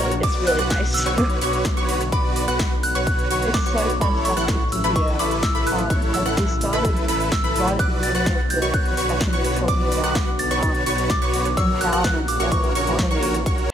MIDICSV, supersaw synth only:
0, 0, Header, 1, 2, 480
1, 0, Start_track
1, 0, Key_signature, 2, "minor"
1, 0, Tempo, 472441
1, 238, Time_signature, 4, 2, 24, 8
1, 13922, End_track
2, 0, Start_track
2, 0, Title_t, "Supersaw synth"
2, 0, Program_c, 0, 81
2, 0, Note_on_c, 0, 66, 104
2, 0, Note_on_c, 0, 70, 92
2, 0, Note_on_c, 0, 73, 107
2, 138, Note_off_c, 0, 66, 0
2, 138, Note_off_c, 0, 70, 0
2, 138, Note_off_c, 0, 73, 0
2, 238, Note_on_c, 0, 66, 81
2, 238, Note_on_c, 0, 71, 77
2, 238, Note_on_c, 0, 74, 87
2, 569, Note_off_c, 0, 66, 0
2, 569, Note_off_c, 0, 71, 0
2, 569, Note_off_c, 0, 74, 0
2, 597, Note_on_c, 0, 66, 102
2, 598, Note_on_c, 0, 71, 90
2, 598, Note_on_c, 0, 78, 104
2, 858, Note_off_c, 0, 66, 0
2, 858, Note_off_c, 0, 71, 0
2, 858, Note_off_c, 0, 78, 0
2, 1078, Note_on_c, 0, 66, 84
2, 1078, Note_on_c, 0, 71, 75
2, 1078, Note_on_c, 0, 73, 94
2, 1409, Note_off_c, 0, 66, 0
2, 1409, Note_off_c, 0, 71, 0
2, 1409, Note_off_c, 0, 73, 0
2, 1437, Note_on_c, 0, 66, 90
2, 1438, Note_on_c, 0, 71, 79
2, 1438, Note_on_c, 0, 73, 93
2, 1698, Note_off_c, 0, 66, 0
2, 1698, Note_off_c, 0, 73, 0
2, 1699, Note_off_c, 0, 71, 0
2, 1798, Note_on_c, 0, 66, 95
2, 1798, Note_on_c, 0, 71, 92
2, 1798, Note_on_c, 0, 73, 104
2, 2059, Note_off_c, 0, 66, 0
2, 2059, Note_off_c, 0, 71, 0
2, 2059, Note_off_c, 0, 73, 0
2, 2158, Note_on_c, 0, 66, 81
2, 2158, Note_on_c, 0, 71, 73
2, 2158, Note_on_c, 0, 74, 88
2, 2489, Note_off_c, 0, 66, 0
2, 2489, Note_off_c, 0, 71, 0
2, 2489, Note_off_c, 0, 74, 0
2, 2519, Note_on_c, 0, 66, 95
2, 2519, Note_on_c, 0, 71, 94
2, 2519, Note_on_c, 0, 78, 105
2, 2779, Note_off_c, 0, 66, 0
2, 2779, Note_off_c, 0, 71, 0
2, 2779, Note_off_c, 0, 78, 0
2, 2998, Note_on_c, 0, 73, 93
2, 2999, Note_on_c, 0, 66, 82
2, 2999, Note_on_c, 0, 71, 77
2, 3329, Note_off_c, 0, 66, 0
2, 3329, Note_off_c, 0, 71, 0
2, 3329, Note_off_c, 0, 73, 0
2, 3358, Note_on_c, 0, 66, 88
2, 3359, Note_on_c, 0, 71, 79
2, 3359, Note_on_c, 0, 73, 96
2, 3619, Note_off_c, 0, 66, 0
2, 3619, Note_off_c, 0, 71, 0
2, 3619, Note_off_c, 0, 73, 0
2, 3719, Note_on_c, 0, 71, 93
2, 3720, Note_on_c, 0, 66, 102
2, 3720, Note_on_c, 0, 73, 106
2, 3979, Note_off_c, 0, 66, 0
2, 3979, Note_off_c, 0, 71, 0
2, 3979, Note_off_c, 0, 73, 0
2, 4078, Note_on_c, 0, 64, 76
2, 4078, Note_on_c, 0, 69, 71
2, 4079, Note_on_c, 0, 73, 84
2, 4409, Note_off_c, 0, 64, 0
2, 4409, Note_off_c, 0, 69, 0
2, 4409, Note_off_c, 0, 73, 0
2, 4437, Note_on_c, 0, 64, 98
2, 4438, Note_on_c, 0, 69, 87
2, 4438, Note_on_c, 0, 78, 107
2, 4698, Note_off_c, 0, 64, 0
2, 4698, Note_off_c, 0, 69, 0
2, 4698, Note_off_c, 0, 78, 0
2, 4918, Note_on_c, 0, 64, 85
2, 4918, Note_on_c, 0, 69, 80
2, 4918, Note_on_c, 0, 71, 91
2, 5249, Note_off_c, 0, 64, 0
2, 5249, Note_off_c, 0, 69, 0
2, 5249, Note_off_c, 0, 71, 0
2, 5277, Note_on_c, 0, 64, 83
2, 5277, Note_on_c, 0, 69, 82
2, 5277, Note_on_c, 0, 71, 92
2, 5538, Note_off_c, 0, 64, 0
2, 5538, Note_off_c, 0, 69, 0
2, 5538, Note_off_c, 0, 71, 0
2, 5638, Note_on_c, 0, 64, 100
2, 5638, Note_on_c, 0, 69, 96
2, 5638, Note_on_c, 0, 71, 108
2, 5898, Note_off_c, 0, 69, 0
2, 5899, Note_off_c, 0, 64, 0
2, 5899, Note_off_c, 0, 71, 0
2, 5997, Note_on_c, 0, 64, 76
2, 5997, Note_on_c, 0, 69, 77
2, 5997, Note_on_c, 0, 73, 89
2, 6329, Note_off_c, 0, 64, 0
2, 6329, Note_off_c, 0, 69, 0
2, 6329, Note_off_c, 0, 73, 0
2, 6359, Note_on_c, 0, 64, 102
2, 6359, Note_on_c, 0, 69, 89
2, 6359, Note_on_c, 0, 78, 104
2, 6619, Note_off_c, 0, 64, 0
2, 6619, Note_off_c, 0, 69, 0
2, 6619, Note_off_c, 0, 78, 0
2, 6839, Note_on_c, 0, 64, 86
2, 6839, Note_on_c, 0, 69, 79
2, 6839, Note_on_c, 0, 71, 92
2, 7169, Note_off_c, 0, 71, 0
2, 7170, Note_off_c, 0, 64, 0
2, 7170, Note_off_c, 0, 69, 0
2, 7199, Note_on_c, 0, 64, 85
2, 7199, Note_on_c, 0, 71, 97
2, 7200, Note_on_c, 0, 69, 79
2, 7459, Note_off_c, 0, 64, 0
2, 7459, Note_off_c, 0, 69, 0
2, 7459, Note_off_c, 0, 71, 0
2, 7559, Note_on_c, 0, 64, 101
2, 7559, Note_on_c, 0, 69, 92
2, 7559, Note_on_c, 0, 71, 114
2, 7819, Note_off_c, 0, 64, 0
2, 7819, Note_off_c, 0, 69, 0
2, 7819, Note_off_c, 0, 71, 0
2, 7919, Note_on_c, 0, 66, 80
2, 7919, Note_on_c, 0, 71, 74
2, 7919, Note_on_c, 0, 74, 90
2, 8249, Note_off_c, 0, 66, 0
2, 8249, Note_off_c, 0, 74, 0
2, 8250, Note_off_c, 0, 71, 0
2, 8279, Note_on_c, 0, 66, 102
2, 8279, Note_on_c, 0, 71, 89
2, 8279, Note_on_c, 0, 78, 107
2, 8539, Note_off_c, 0, 66, 0
2, 8539, Note_off_c, 0, 71, 0
2, 8539, Note_off_c, 0, 78, 0
2, 8758, Note_on_c, 0, 71, 79
2, 8758, Note_on_c, 0, 73, 92
2, 8759, Note_on_c, 0, 66, 80
2, 9089, Note_off_c, 0, 66, 0
2, 9089, Note_off_c, 0, 71, 0
2, 9089, Note_off_c, 0, 73, 0
2, 9118, Note_on_c, 0, 66, 90
2, 9118, Note_on_c, 0, 71, 83
2, 9118, Note_on_c, 0, 73, 97
2, 9378, Note_off_c, 0, 66, 0
2, 9379, Note_off_c, 0, 71, 0
2, 9379, Note_off_c, 0, 73, 0
2, 9478, Note_on_c, 0, 66, 97
2, 9478, Note_on_c, 0, 71, 96
2, 9478, Note_on_c, 0, 73, 111
2, 9738, Note_off_c, 0, 66, 0
2, 9739, Note_off_c, 0, 71, 0
2, 9739, Note_off_c, 0, 73, 0
2, 9837, Note_on_c, 0, 71, 71
2, 9838, Note_on_c, 0, 66, 84
2, 9838, Note_on_c, 0, 74, 90
2, 10169, Note_off_c, 0, 66, 0
2, 10169, Note_off_c, 0, 71, 0
2, 10169, Note_off_c, 0, 74, 0
2, 10198, Note_on_c, 0, 66, 96
2, 10198, Note_on_c, 0, 71, 89
2, 10198, Note_on_c, 0, 78, 103
2, 10458, Note_off_c, 0, 66, 0
2, 10458, Note_off_c, 0, 71, 0
2, 10459, Note_off_c, 0, 78, 0
2, 10678, Note_on_c, 0, 66, 88
2, 10678, Note_on_c, 0, 71, 79
2, 10678, Note_on_c, 0, 73, 93
2, 11009, Note_off_c, 0, 66, 0
2, 11009, Note_off_c, 0, 71, 0
2, 11009, Note_off_c, 0, 73, 0
2, 11038, Note_on_c, 0, 66, 83
2, 11038, Note_on_c, 0, 71, 78
2, 11038, Note_on_c, 0, 73, 92
2, 11298, Note_off_c, 0, 66, 0
2, 11299, Note_off_c, 0, 71, 0
2, 11299, Note_off_c, 0, 73, 0
2, 11398, Note_on_c, 0, 66, 103
2, 11398, Note_on_c, 0, 71, 95
2, 11398, Note_on_c, 0, 73, 107
2, 11658, Note_off_c, 0, 66, 0
2, 11658, Note_off_c, 0, 71, 0
2, 11659, Note_off_c, 0, 73, 0
2, 11758, Note_on_c, 0, 66, 80
2, 11758, Note_on_c, 0, 70, 71
2, 11758, Note_on_c, 0, 73, 87
2, 12089, Note_off_c, 0, 66, 0
2, 12089, Note_off_c, 0, 70, 0
2, 12089, Note_off_c, 0, 73, 0
2, 12117, Note_on_c, 0, 66, 101
2, 12117, Note_on_c, 0, 70, 88
2, 12117, Note_on_c, 0, 78, 106
2, 12378, Note_off_c, 0, 66, 0
2, 12378, Note_off_c, 0, 70, 0
2, 12378, Note_off_c, 0, 78, 0
2, 12597, Note_on_c, 0, 66, 81
2, 12597, Note_on_c, 0, 70, 79
2, 12598, Note_on_c, 0, 73, 92
2, 12929, Note_off_c, 0, 66, 0
2, 12929, Note_off_c, 0, 70, 0
2, 12929, Note_off_c, 0, 73, 0
2, 12958, Note_on_c, 0, 66, 88
2, 12958, Note_on_c, 0, 70, 83
2, 12958, Note_on_c, 0, 73, 97
2, 13218, Note_off_c, 0, 66, 0
2, 13218, Note_off_c, 0, 73, 0
2, 13219, Note_off_c, 0, 70, 0
2, 13318, Note_on_c, 0, 66, 102
2, 13318, Note_on_c, 0, 70, 90
2, 13318, Note_on_c, 0, 73, 108
2, 13579, Note_off_c, 0, 66, 0
2, 13579, Note_off_c, 0, 70, 0
2, 13579, Note_off_c, 0, 73, 0
2, 13678, Note_on_c, 0, 66, 82
2, 13678, Note_on_c, 0, 70, 76
2, 13678, Note_on_c, 0, 73, 89
2, 13922, Note_off_c, 0, 66, 0
2, 13922, Note_off_c, 0, 70, 0
2, 13922, Note_off_c, 0, 73, 0
2, 13922, End_track
0, 0, End_of_file